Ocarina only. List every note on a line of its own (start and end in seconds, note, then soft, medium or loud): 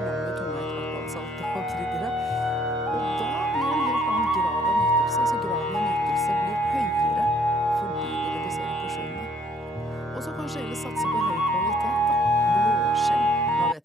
0.00 0.39 D#5 medium
1.42 1.56 G#5 medium
1.55 2.88 F#5 medium
2.87 3.56 G#5 medium
3.54 3.63 A#5 medium
3.62 3.73 C#6 medium
3.72 3.81 A#5 medium
3.79 3.88 C#6 medium
3.86 3.95 A#5 medium
3.94 4.03 C#6 medium
4.01 4.12 A#5 medium
4.10 4.19 C#6 medium
4.18 4.28 A#5 medium
4.27 4.36 C#6 medium
4.35 4.62 A#5 medium
4.63 5.44 A#5 medium
5.74 8.93 G#5 medium
10.96 11.06 A#5 medium
11.04 11.14 C#6 medium
11.12 11.22 A#5 medium
11.21 11.31 C#6 medium
11.29 11.39 A#5 medium
11.37 11.50 C#6 medium
11.48 11.59 A#5 medium
11.59 11.71 A#5 medium
11.69 13.50 G#5 loud
13.48 13.73 A#5 medium